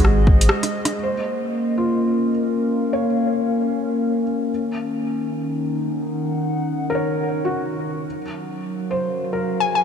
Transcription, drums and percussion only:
0, 0, Header, 1, 2, 480
1, 0, Start_track
1, 0, Key_signature, -5, "minor"
1, 0, Tempo, 444444
1, 1014, Time_signature, 4, 2, 24, 8
1, 10628, End_track
2, 0, Start_track
2, 0, Title_t, "Drums"
2, 50, Note_on_c, 9, 37, 59
2, 158, Note_off_c, 9, 37, 0
2, 291, Note_on_c, 9, 36, 102
2, 399, Note_off_c, 9, 36, 0
2, 445, Note_on_c, 9, 42, 59
2, 529, Note_on_c, 9, 37, 101
2, 553, Note_off_c, 9, 42, 0
2, 637, Note_off_c, 9, 37, 0
2, 682, Note_on_c, 9, 37, 39
2, 682, Note_on_c, 9, 42, 47
2, 790, Note_off_c, 9, 37, 0
2, 790, Note_off_c, 9, 42, 0
2, 921, Note_on_c, 9, 37, 57
2, 921, Note_on_c, 9, 42, 58
2, 1029, Note_off_c, 9, 37, 0
2, 1029, Note_off_c, 9, 42, 0
2, 10628, End_track
0, 0, End_of_file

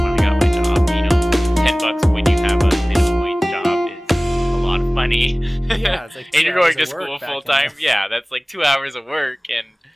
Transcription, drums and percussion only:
0, 0, Header, 1, 2, 480
1, 0, Start_track
1, 0, Tempo, 461538
1, 430, Time_signature, 4, 2, 24, 8
1, 8657, End_track
2, 0, Start_track
2, 0, Title_t, "Drums"
2, 190, Note_on_c, 9, 36, 102
2, 190, Note_on_c, 9, 42, 74
2, 294, Note_off_c, 9, 36, 0
2, 294, Note_off_c, 9, 42, 0
2, 429, Note_on_c, 9, 36, 127
2, 430, Note_on_c, 9, 42, 85
2, 533, Note_off_c, 9, 36, 0
2, 534, Note_off_c, 9, 42, 0
2, 550, Note_on_c, 9, 42, 58
2, 654, Note_off_c, 9, 42, 0
2, 669, Note_on_c, 9, 42, 80
2, 773, Note_off_c, 9, 42, 0
2, 789, Note_on_c, 9, 36, 86
2, 790, Note_on_c, 9, 42, 51
2, 893, Note_off_c, 9, 36, 0
2, 894, Note_off_c, 9, 42, 0
2, 910, Note_on_c, 9, 42, 78
2, 1014, Note_off_c, 9, 42, 0
2, 1149, Note_on_c, 9, 42, 93
2, 1150, Note_on_c, 9, 36, 98
2, 1253, Note_off_c, 9, 42, 0
2, 1254, Note_off_c, 9, 36, 0
2, 1269, Note_on_c, 9, 42, 66
2, 1373, Note_off_c, 9, 42, 0
2, 1389, Note_on_c, 9, 38, 112
2, 1389, Note_on_c, 9, 42, 85
2, 1493, Note_off_c, 9, 38, 0
2, 1493, Note_off_c, 9, 42, 0
2, 1509, Note_on_c, 9, 42, 63
2, 1613, Note_off_c, 9, 42, 0
2, 1629, Note_on_c, 9, 42, 88
2, 1733, Note_off_c, 9, 42, 0
2, 1750, Note_on_c, 9, 42, 59
2, 1854, Note_off_c, 9, 42, 0
2, 1869, Note_on_c, 9, 42, 73
2, 1973, Note_off_c, 9, 42, 0
2, 2109, Note_on_c, 9, 36, 101
2, 2109, Note_on_c, 9, 42, 76
2, 2213, Note_off_c, 9, 36, 0
2, 2213, Note_off_c, 9, 42, 0
2, 2349, Note_on_c, 9, 36, 127
2, 2349, Note_on_c, 9, 42, 84
2, 2453, Note_off_c, 9, 36, 0
2, 2453, Note_off_c, 9, 42, 0
2, 2469, Note_on_c, 9, 42, 58
2, 2573, Note_off_c, 9, 42, 0
2, 2589, Note_on_c, 9, 42, 80
2, 2693, Note_off_c, 9, 42, 0
2, 2709, Note_on_c, 9, 36, 88
2, 2710, Note_on_c, 9, 42, 51
2, 2813, Note_off_c, 9, 36, 0
2, 2814, Note_off_c, 9, 42, 0
2, 2830, Note_on_c, 9, 38, 96
2, 2830, Note_on_c, 9, 42, 79
2, 2934, Note_off_c, 9, 38, 0
2, 2934, Note_off_c, 9, 42, 0
2, 3070, Note_on_c, 9, 36, 96
2, 3070, Note_on_c, 9, 46, 92
2, 3174, Note_off_c, 9, 36, 0
2, 3174, Note_off_c, 9, 46, 0
2, 3190, Note_on_c, 9, 42, 67
2, 3294, Note_off_c, 9, 42, 0
2, 4270, Note_on_c, 9, 38, 108
2, 4270, Note_on_c, 9, 43, 112
2, 4270, Note_on_c, 9, 49, 92
2, 4374, Note_off_c, 9, 38, 0
2, 4374, Note_off_c, 9, 43, 0
2, 4374, Note_off_c, 9, 49, 0
2, 8657, End_track
0, 0, End_of_file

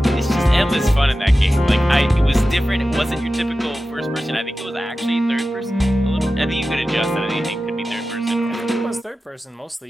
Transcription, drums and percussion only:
0, 0, Header, 1, 2, 480
1, 0, Start_track
1, 0, Tempo, 821918
1, 1466, Time_signature, 4, 2, 24, 8
1, 5270, End_track
2, 0, Start_track
2, 0, Title_t, "Drums"
2, 23, Note_on_c, 9, 42, 84
2, 31, Note_on_c, 9, 38, 102
2, 32, Note_on_c, 9, 82, 64
2, 81, Note_off_c, 9, 42, 0
2, 89, Note_off_c, 9, 38, 0
2, 90, Note_off_c, 9, 82, 0
2, 169, Note_on_c, 9, 82, 38
2, 174, Note_on_c, 9, 38, 43
2, 227, Note_off_c, 9, 82, 0
2, 232, Note_off_c, 9, 38, 0
2, 266, Note_on_c, 9, 36, 89
2, 267, Note_on_c, 9, 42, 64
2, 324, Note_off_c, 9, 36, 0
2, 326, Note_off_c, 9, 42, 0
2, 407, Note_on_c, 9, 82, 74
2, 415, Note_on_c, 9, 38, 39
2, 465, Note_off_c, 9, 82, 0
2, 473, Note_off_c, 9, 38, 0
2, 506, Note_on_c, 9, 42, 86
2, 509, Note_on_c, 9, 82, 56
2, 564, Note_off_c, 9, 42, 0
2, 567, Note_off_c, 9, 82, 0
2, 644, Note_on_c, 9, 82, 37
2, 702, Note_off_c, 9, 82, 0
2, 743, Note_on_c, 9, 36, 94
2, 744, Note_on_c, 9, 46, 86
2, 802, Note_off_c, 9, 36, 0
2, 803, Note_off_c, 9, 46, 0
2, 884, Note_on_c, 9, 42, 40
2, 886, Note_on_c, 9, 82, 82
2, 942, Note_off_c, 9, 42, 0
2, 944, Note_off_c, 9, 82, 0
2, 983, Note_on_c, 9, 42, 70
2, 988, Note_on_c, 9, 38, 90
2, 988, Note_on_c, 9, 82, 61
2, 1041, Note_off_c, 9, 42, 0
2, 1046, Note_off_c, 9, 38, 0
2, 1047, Note_off_c, 9, 82, 0
2, 1128, Note_on_c, 9, 82, 32
2, 1132, Note_on_c, 9, 38, 33
2, 1186, Note_off_c, 9, 82, 0
2, 1190, Note_off_c, 9, 38, 0
2, 1226, Note_on_c, 9, 42, 58
2, 1229, Note_on_c, 9, 36, 78
2, 1284, Note_off_c, 9, 42, 0
2, 1287, Note_off_c, 9, 36, 0
2, 1367, Note_on_c, 9, 82, 74
2, 1368, Note_on_c, 9, 42, 80
2, 1374, Note_on_c, 9, 38, 98
2, 1426, Note_off_c, 9, 82, 0
2, 1427, Note_off_c, 9, 42, 0
2, 1433, Note_off_c, 9, 38, 0
2, 1462, Note_on_c, 9, 42, 73
2, 1521, Note_off_c, 9, 42, 0
2, 1708, Note_on_c, 9, 42, 55
2, 1713, Note_on_c, 9, 38, 42
2, 1766, Note_off_c, 9, 42, 0
2, 1772, Note_off_c, 9, 38, 0
2, 1846, Note_on_c, 9, 42, 33
2, 1905, Note_off_c, 9, 42, 0
2, 1948, Note_on_c, 9, 42, 63
2, 2007, Note_off_c, 9, 42, 0
2, 2097, Note_on_c, 9, 38, 34
2, 2155, Note_off_c, 9, 38, 0
2, 2186, Note_on_c, 9, 42, 60
2, 2245, Note_off_c, 9, 42, 0
2, 2429, Note_on_c, 9, 42, 74
2, 2488, Note_off_c, 9, 42, 0
2, 2669, Note_on_c, 9, 42, 59
2, 2728, Note_off_c, 9, 42, 0
2, 2908, Note_on_c, 9, 42, 67
2, 2966, Note_off_c, 9, 42, 0
2, 3145, Note_on_c, 9, 42, 63
2, 3204, Note_off_c, 9, 42, 0
2, 3389, Note_on_c, 9, 42, 72
2, 3447, Note_off_c, 9, 42, 0
2, 3626, Note_on_c, 9, 42, 50
2, 3685, Note_off_c, 9, 42, 0
2, 3868, Note_on_c, 9, 42, 71
2, 3926, Note_off_c, 9, 42, 0
2, 4013, Note_on_c, 9, 38, 33
2, 4071, Note_off_c, 9, 38, 0
2, 4108, Note_on_c, 9, 42, 58
2, 4167, Note_off_c, 9, 42, 0
2, 4254, Note_on_c, 9, 38, 33
2, 4313, Note_off_c, 9, 38, 0
2, 4348, Note_on_c, 9, 42, 70
2, 4406, Note_off_c, 9, 42, 0
2, 4583, Note_on_c, 9, 46, 70
2, 4642, Note_off_c, 9, 46, 0
2, 4728, Note_on_c, 9, 42, 36
2, 4786, Note_off_c, 9, 42, 0
2, 4830, Note_on_c, 9, 42, 69
2, 4888, Note_off_c, 9, 42, 0
2, 4978, Note_on_c, 9, 38, 28
2, 5037, Note_off_c, 9, 38, 0
2, 5070, Note_on_c, 9, 42, 63
2, 5076, Note_on_c, 9, 38, 47
2, 5128, Note_off_c, 9, 42, 0
2, 5134, Note_off_c, 9, 38, 0
2, 5270, End_track
0, 0, End_of_file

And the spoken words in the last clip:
It's just endless fun in that game. Like I, it was different. It wasn't your typical first person. I think it was actually third person a little bit. I think you could adjust that. I think it could be third person or I think it was third person mostly.